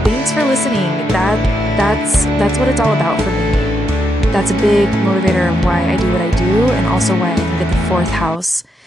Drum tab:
CC |x-----|------|------|------|
RD |-xxxxx|xxxxxx|xxxxxx|xxxxxx|
SD |---o--|---o--|---o--|---o--|
BD |o---o-|o---o-|o---o-|o---o-|